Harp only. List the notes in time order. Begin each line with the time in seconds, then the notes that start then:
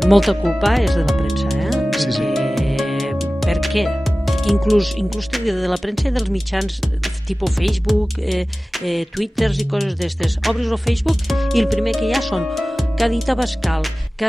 Already playing: C#4 C#5
0.02 D#4 D#5
0.45 E4 E5
0.87 C#4 C#5
1.08 C#4 C#5
1.72 D#4 D#5
1.94 C#4 C#5
2.15 D#4 D#5
2.36 E4 E5
2.79 C#4 C#5
3.43 D#4 D#5
3.85 E4 E5
4.28 C#4 C#5
11.30 C#4 C#5
11.94 D#4 D#5
12.15 C#4 C#5
12.36 D#4 D#5
12.57 E4 E5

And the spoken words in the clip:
molta culpa és de la premsa, eh? De sí, que... sí. Per què? Inclús, inclús de, la premsa i dels mitjans tipus Facebook, eh, eh, Twitters i coses d'estes. Obris el Facebook i el primer que hi ha són que ha dit Abascal, que